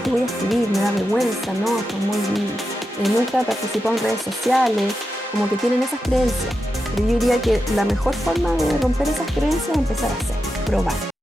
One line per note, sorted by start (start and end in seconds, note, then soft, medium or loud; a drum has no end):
0.00 2.32 F2 medium
0.00 2.32 F3 medium
0.00 0.25 G#3 medium
0.00 2.32 G#3 medium
0.00 0.25 C4 medium
0.00 0.25 F4 medium
0.00 0.26 G4 medium
0.00 0.49 G4 medium
0.00 2.32 C5 medium
0.00 riser medium
0.05 0.23 F3 medium
0.05 kick loud
0.05 snare medium
0.05 closed hi-hat soft
0.05 shaker soft
0.17 closed hi-hat soft
0.17 shaker soft
0.27 0.37 F3 medium
0.27 0.49 G#3 medium
0.27 0.37 G#3 medium
0.27 0.49 C4 medium
0.27 0.37 C4 medium
0.27 0.49 F4 medium
0.27 0.37 G4 medium
0.27 0.50 G4 loud
0.27 0.37 C5 medium
0.27 open hi-hat loud
0.27 shaker medium
0.39 0.48 F3 medium
0.39 0.48 G#3 medium
0.39 0.48 C4 medium
0.39 0.48 G4 medium
0.39 0.48 D#5 medium
0.39 closed hi-hat soft
0.39 shaker soft
0.50 0.71 F3 medium
0.50 1.17 G#3 medium
0.50 0.71 G#3 medium
0.50 1.17 C4 medium
0.50 0.71 C4 medium
0.50 1.18 F4 medium
0.50 0.71 G4 medium
0.50 1.18 G4 medium
0.50 0.71 C5 loud
0.50 kick loud
0.50 snare medium
0.50 closed hi-hat soft
0.50 shaker soft
0.63 closed hi-hat soft
0.63 shaker soft
0.74 0.83 F3 medium
0.74 0.83 G#3 medium
0.74 0.83 C4 medium
0.74 0.83 G4 medium
0.74 0.83 C5 medium
0.74 open hi-hat loud
0.74 shaker medium
0.86 0.94 F3 medium
0.86 0.94 G#3 medium
0.86 0.94 C4 medium
0.86 0.95 G4 medium
0.86 0.95 A#4 medium
0.86 closed hi-hat soft
0.86 shaker soft
0.97 1.15 F3 medium
0.97 1.15 G#3 medium
0.97 1.15 C4 medium
0.97 1.15 G4 medium
0.97 1.15 D#5 loud
0.97 kick loud
0.97 snare medium
0.97 closed hi-hat medium
0.97 shaker soft
1.09 closed hi-hat soft
1.09 shaker soft
1.19 1.29 F3 medium
1.19 1.41 G#3 medium
1.19 1.29 G#3 medium
1.19 1.41 C4 medium
1.19 1.29 C4 medium
1.19 1.42 F4 medium
1.19 1.29 G4 medium
1.19 1.42 G4 medium
1.19 1.29 C5 medium
1.19 open hi-hat loud
1.19 shaker medium
1.32 1.41 F3 medium
1.32 1.41 G#3 medium
1.32 1.41 C4 medium
1.32 1.41 G4 medium
1.32 1.41 D#5 medium
1.32 closed hi-hat medium
1.32 shaker soft
1.42 1.64 F3 medium
1.42 2.09 G#3 medium
1.42 1.64 G#3 medium
1.42 2.10 C4 medium
1.42 1.64 C4 medium
1.42 2.10 F4 medium
1.42 1.64 G4 medium
1.42 2.10 G4 medium
1.42 1.64 C5 loud
1.42 kick loud
1.42 snare medium
1.42 closed hi-hat soft
1.42 shaker soft
1.55 closed hi-hat soft
1.55 shaker soft
1.66 1.75 F3 medium
1.66 1.75 G#3 medium
1.66 1.75 C4 medium
1.66 1.75 G4 medium
1.66 1.75 C5 loud
1.66 open hi-hat loud
1.66 shaker medium
1.78 1.87 F3 medium
1.78 1.87 G#3 medium
1.78 1.87 C4 medium
1.78 1.87 G4 medium
1.78 1.87 A#4 medium
1.78 closed hi-hat medium
1.78 shaker soft
1.89 2.07 F3 medium
1.89 2.07 G#3 medium
1.89 2.07 C4 medium
1.89 2.07 G4 medium
1.89 2.07 D#5 loud
1.89 kick loud
1.89 snare medium
1.89 closed hi-hat medium
1.89 shaker soft
2.01 closed hi-hat soft
2.01 shaker soft
2.11 2.21 F3 medium
2.11 2.33 G#3 medium
2.11 2.21 G#3 medium
2.11 2.34 C4 medium
2.11 2.21 C4 medium
2.11 2.34 F4 medium
2.11 2.21 G4 medium
2.11 2.35 G4 loud
2.11 2.21 C5 medium
2.11 open hi-hat loud
2.11 shaker medium
2.24 2.33 F3 medium
2.24 2.33 G#3 medium
2.24 2.33 C4 medium
2.24 2.33 G4 medium
2.24 2.33 D#5 medium
2.24 closed hi-hat medium
2.24 shaker soft
2.35 5.10 G#2 medium
2.35 5.10 D#3 medium
2.35 2.56 F3 medium
2.35 2.79 G#3 medium
2.35 2.56 G#3 medium
2.35 2.80 C4 medium
2.35 2.56 C4 medium
2.35 5.10 C4 medium
2.35 2.80 F4 medium
2.35 2.56 G4 medium
2.35 2.81 G4 medium
2.35 2.56 C5 loud
2.35 5.10 D#5 medium
2.35 kick loud
2.35 snare medium
2.35 closed hi-hat medium
2.35 shaker soft
2.47 closed hi-hat soft
2.47 shaker soft
2.59 2.68 F3 medium
2.59 2.67 G#3 medium
2.59 2.68 C4 medium
2.59 2.67 G4 medium
2.59 2.67 C5 loud
2.59 snare medium
2.59 open hi-hat loud
2.59 shaker medium
2.70 2.79 F3 medium
2.70 2.79 G#3 medium
2.70 2.79 C4 medium
2.70 2.79 G4 medium
2.70 2.79 A#4 loud
2.70 closed hi-hat medium
2.70 shaker soft
2.81 3.02 F3 medium
2.81 3.26 G#3 medium
2.81 3.02 G#3 medium
2.81 3.26 C4 medium
2.81 3.27 F4 medium
2.81 3.02 G4 medium
2.81 3.27 G4 loud
2.81 3.02 C5 loud
2.81 kick loud
2.81 snare medium
2.81 closed hi-hat medium
2.81 shaker soft
2.93 closed hi-hat soft
2.93 shaker soft
3.05 3.14 F3 medium
3.05 3.14 G#3 medium
3.05 3.14 C4 medium
3.05 3.14 G4 medium
3.05 3.14 C5 loud
3.05 snare medium
3.05 open hi-hat loud
3.05 shaker medium
3.16 3.25 F3 medium
3.16 3.25 G#3 medium
3.16 3.25 C4 medium
3.16 3.25 G4 medium
3.16 3.25 A#4 medium
3.16 closed hi-hat medium
3.16 shaker soft
3.27 3.72 G#3 medium
3.27 3.48 C4 medium
3.27 3.72 C4 medium
3.27 3.73 F4 medium
3.27 3.48 G4 medium
3.27 3.73 G4 loud
3.27 kick loud
3.27 snare medium
3.27 closed hi-hat medium
3.27 shaker soft
3.39 closed hi-hat soft
3.39 shaker soft
3.51 3.60 F3 loud
3.51 3.60 G#3 medium
3.51 3.60 C4 medium
3.51 3.60 G4 medium
3.51 3.60 C5 loud
3.51 snare medium
3.51 open hi-hat loud
3.51 shaker medium
3.62 3.71 F3 medium
3.62 3.71 G#3 medium
3.62 3.71 C4 medium
3.62 3.71 G4 medium
3.62 3.71 A#4 loud
3.62 closed hi-hat medium
3.62 shaker soft
3.73 4.18 G#3 medium
3.73 4.18 C4 medium
3.73 3.94 C4 medium
3.73 4.19 F4 medium
3.73 3.94 G4 medium
3.73 4.19 G4 medium
3.73 kick loud
3.73 snare medium
3.73 closed hi-hat medium
3.73 shaker soft
3.86 closed hi-hat soft
3.86 shaker soft
3.97 4.06 F3 medium
3.97 4.06 G#3 medium
3.97 4.06 C4 medium
3.97 4.06 G4 medium
3.97 4.06 C5 loud
3.97 snare medium
3.97 open hi-hat loud
3.97 shaker medium
4.09 4.18 F3 medium
4.09 4.18 G#3 medium
4.09 4.18 C4 medium
4.09 4.18 G4 medium
4.09 4.18 A#4 loud
4.09 closed hi-hat medium
4.09 shaker soft
4.19 4.41 G#3 medium
4.19 4.41 C4 medium
4.19 4.42 F4 medium
4.19 4.42 G4 loud
4.19 kick loud
4.19 snare medium
4.19 closed hi-hat medium
4.19 shaker soft
4.32 snare medium
4.32 closed hi-hat soft
4.32 shaker soft
4.42 4.64 F3 loud
4.42 4.64 G#3 medium
4.42 4.65 C4 medium
4.42 4.64 C4 medium
4.42 4.65 F4 medium
4.42 4.64 G4 medium
4.42 4.65 G4 loud
4.42 4.64 C5 loud
4.42 snare loud
4.42 open hi-hat loud
4.42 shaker medium
4.55 snare medium
4.55 closed hi-hat medium
4.55 shaker soft
4.65 4.87 F3 medium
4.65 4.87 G#3 medium
4.65 4.88 C4 medium
4.65 4.87 C4 medium
4.65 4.88 F4 medium
4.65 4.87 G4 medium
4.65 4.88 G4 loud
4.65 4.87 C5 loud
4.65 kick loud
4.65 snare loud
4.65 closed hi-hat medium
4.65 shaker soft
4.78 snare medium
4.78 closed hi-hat soft
4.78 shaker soft
4.88 5.10 F3 loud
4.88 5.10 G#3 medium
4.88 5.11 C4 medium
4.88 5.10 C4 medium
4.88 5.11 F4 medium
4.88 5.10 G4 medium
4.88 5.12 G4 loud
4.88 5.10 C5 loud
4.88 snare loud
4.88 open hi-hat loud
4.88 shaker medium
5.01 snare medium
5.01 closed hi-hat medium
5.01 shaker soft
5.12 5.33 F3 loud
5.12 5.33 G#3 medium
5.12 5.33 C4 medium
5.12 5.33 G4 medium
5.12 5.33 C5 loud
5.35 5.56 F3 loud
5.35 5.56 G#3 medium
5.35 5.56 C4 medium
5.35 5.56 G4 medium
5.35 5.56 C5 loud
5.59 5.79 F3 loud
5.59 5.79 G#3 medium
5.59 5.79 C4 medium
5.59 5.79 G4 medium
5.59 5.79 C5 loud
5.82 6.02 F3 loud
5.82 6.02 G#3 medium
5.82 6.02 C4 medium
5.82 6.02 G4 medium
5.82 6.02 C5 loud
6.05 6.20 F1 loud
6.05 6.25 F3 medium
6.05 9.71 F3 medium
6.05 6.25 G#3 medium
6.05 6.25 C4 medium
6.05 11.11 F4 medium
6.05 6.25 G4 medium
6.05 9.71 G4 medium
6.05 11.11 G#4 medium
6.05 6.25 C5 loud
6.05 9.71 C5 medium
6.05 kick loud
6.05 closed hi-hat medium
6.05 crash loud
6.05 impact medium
6.05 shaker soft
6.16 closed hi-hat soft
6.16 shaker soft
6.28 6.43 F1 medium
6.28 6.37 F3 loud
6.28 6.37 G#3 medium
6.28 6.37 C4 medium
6.28 6.37 G4 medium
6.28 6.37 C5 loud
6.28 open hi-hat loud
6.28 shaker medium
6.39 6.48 F3 medium
6.39 6.48 G#3 medium
6.39 6.48 C4 medium
6.39 6.48 G4 medium
6.39 6.48 A#4 loud
6.39 closed hi-hat soft
6.39 shaker soft
6.51 6.59 F1 medium
6.51 6.69 D#5 loud
6.51 kick loud
6.51 snare loud
6.51 closed hi-hat medium
6.51 shaker soft
6.63 closed hi-hat soft
6.63 shaker soft
6.74 6.82 C2 medium
6.74 6.83 F3 medium
6.74 6.83 G#3 medium
6.74 6.83 C4 medium
6.74 6.83 G4 medium
6.74 6.83 C5 medium
6.74 open hi-hat loud
6.74 shaker medium
6.86 6.93 F1 medium
6.86 6.94 F3 medium
6.86 6.94 G#3 medium
6.86 6.94 C4 medium
6.86 6.94 G4 medium
6.86 6.95 D#5 medium
6.86 finger snap medium
6.86 closed hi-hat soft
6.86 shaker soft
6.97 7.13 F1 medium
6.97 7.15 F3 loud
6.97 7.15 G#3 medium
6.97 7.15 C4 medium
6.97 7.15 G4 medium
6.97 7.15 C5 loud
6.97 kick loud
6.97 closed hi-hat medium
6.97 shaker soft
7.09 closed hi-hat soft
7.09 shaker soft
7.20 7.28 F1 medium
7.20 7.30 F3 medium
7.20 7.30 G#3 medium
7.20 7.30 C4 medium
7.20 7.30 G4 medium
7.20 7.30 D#5 medium
7.20 open hi-hat loud
7.20 shaker medium
7.32 7.42 F3 medium
7.32 7.42 G#3 medium
7.32 7.42 C4 medium
7.32 7.42 G4 medium
7.32 7.42 C5 medium
7.32 closed hi-hat soft
7.32 shaker soft
7.43 7.59 F1 loud
7.43 7.64 F3 medium
7.43 7.64 C5 medium
7.43 kick loud
7.43 snare loud
7.43 closed hi-hat medium
7.43 shaker soft
7.55 finger snap medium
7.55 closed hi-hat soft
7.55 shaker soft
7.66 7.74 F1 medium
7.66 7.86 F3 medium
7.66 7.86 G#3 medium
7.66 7.86 C4 medium
7.66 7.86 G4 medium
7.66 7.86 A#4 loud
7.66 open hi-hat loud
7.66 shaker medium
7.78 closed hi-hat soft
7.78 shaker soft
7.90 8.05 F1 loud
7.90 8.10 F3 medium
7.90 8.10 G#3 medium
7.90 8.10 C4 medium
7.90 8.10 G4 medium
7.90 8.10 C5 loud
7.90 kick loud
7.90 closed hi-hat medium
7.90 shaker soft
8.01 closed hi-hat soft
8.01 shaker soft
8.13 8.28 F1 medium
8.13 8.21 F3 medium
8.13 8.21 G#3 medium
8.13 8.21 C4 medium
8.13 8.21 G4 medium
8.13 8.21 C5 loud
8.13 finger snap medium
8.13 snare medium
8.13 open hi-hat loud
8.13 shaker medium
8.24 8.33 F3 medium
8.24 8.33 G#3 medium
8.24 8.33 C4 medium
8.24 8.33 G4 medium
8.24 8.33 A#4 loud
8.24 closed hi-hat soft
8.24 shaker soft
8.36 8.44 F1 medium
8.36 8.54 F3 medium
8.36 8.54 G#3 medium
8.36 8.54 D#5 loud
8.36 kick loud
8.36 snare loud
8.36 closed hi-hat medium
8.36 shaker soft
8.47 closed hi-hat soft
8.47 shaker soft
8.59 8.67 C2 loud
8.59 8.68 F3 medium
8.59 8.68 G#3 medium
8.59 8.68 C4 medium
8.59 8.68 G4 medium
8.59 8.68 C5 medium
8.59 open hi-hat loud
8.59 shaker medium
8.70 8.78 F1 medium
8.70 8.79 F3 medium
8.70 8.79 G#3 medium
8.70 8.79 C4 medium
8.70 8.79 G4 medium
8.70 8.79 D#5 medium
8.70 finger snap medium
8.70 closed hi-hat soft
8.70 shaker soft
8.82 8.97 F1 loud
8.82 9.00 F3 loud
8.82 9.00 G#3 medium
8.82 9.00 C4 medium
8.82 9.00 G4 medium
8.82 9.00 C5 loud
8.82 kick loud
8.82 closed hi-hat medium
8.82 shaker soft
8.93 closed hi-hat soft
8.93 shaker soft
9.05 9.13 F1 medium
9.05 9.15 F3 medium
9.05 9.15 G#3 medium
9.05 9.15 C4 medium
9.05 9.15 G4 medium
9.05 9.15 D#5 medium
9.05 open hi-hat loud
9.05 shaker medium
9.16 9.26 F3 medium
9.16 9.26 G#3 medium
9.16 9.26 C4 medium
9.16 9.26 G4 medium
9.16 9.26 C5 medium
9.16 finger snap medium
9.16 closed hi-hat soft
9.16 shaker soft
9.28 9.44 F1 loud
9.28 9.48 F3 medium
9.28 9.48 G#3 medium
9.28 9.48 C4 medium
9.28 9.48 G4 medium
9.28 9.48 C5 medium
9.28 kick loud
9.28 snare loud
9.28 closed hi-hat medium
9.28 shaker soft
9.40 closed hi-hat soft
9.40 shaker soft
9.51 9.59 F1 medium
9.51 9.71 F3 medium
9.51 9.71 G#3 medium
9.51 9.71 C4 medium
9.51 9.71 G4 medium
9.51 9.71 A#4 medium
9.51 9.71 A#4 loud
9.51 open hi-hat loud
9.51 shaker medium
9.63 closed hi-hat soft
9.63 shaker soft
9.74 9.90 F1 loud
9.74 9.95 F3 loud
9.74 9.95 G#3 medium
9.74 11.11 C#4 medium
9.74 9.95 C#4 medium
9.74 9.95 G#4 medium
9.74 9.95 C#5 loud
9.74 kick loud
9.74 closed hi-hat medium
9.74 shaker soft
9.86 closed hi-hat soft
9.86 shaker soft
9.97 10.13 F1 medium
9.97 10.06 F3 medium
9.97 10.06 G#3 medium
9.97 10.06 C#4 medium
9.97 10.06 G#4 medium
9.97 10.06 C#5 loud
9.97 open hi-hat loud
9.97 shaker medium
10.09 10.18 F3 medium
10.09 10.18 G#3 medium
10.09 10.18 C#4 medium
10.09 10.18 G#4 medium
10.09 10.18 A#4 loud
10.09 closed hi-hat soft
10.09 shaker soft
10.20 10.28 F1 medium
10.20 10.38 D#5 loud
10.20 kick loud
10.20 snare loud
10.20 closed hi-hat medium
10.20 shaker soft
10.32 closed hi-hat soft
10.32 shaker soft
10.43 10.51 C2 loud
10.43 10.52 F3 medium
10.43 10.52 G#3 medium
10.43 10.52 C#4 medium
10.43 10.52 G#4 medium
10.43 10.52 C#5 medium
10.43 open hi-hat loud
10.43 shaker medium
10.55 10.63 F1 medium
10.55 10.64 F3 medium
10.55 10.64 G#3 medium
10.55 10.64 C#4 medium
10.55 10.64 G#4 medium
10.55 10.64 D#5 medium
10.55 finger snap medium
10.55 closed hi-hat soft
10.55 shaker soft
10.66 10.82 F1 loud
10.66 10.84 F3 loud
10.66 10.84 C#5 loud
10.66 kick loud
10.66 closed hi-hat medium
10.66 shaker soft
10.78 closed hi-hat soft
10.78 shaker soft
10.90 10.97 F1 medium
10.90 10.99 F3 medium
10.90 10.99 G#3 medium
10.90 11.00 C#4 medium
10.90 10.99 G#4 medium
10.90 10.99 D#5 medium
10.90 open hi-hat loud
10.90 shaker medium
11.01 11.11 F3 medium
11.01 11.11 G#3 medium
11.01 11.11 C#4 medium
11.01 11.11 G#4 medium
11.01 11.11 C#5 medium
11.01 closed hi-hat soft
11.01 shaker soft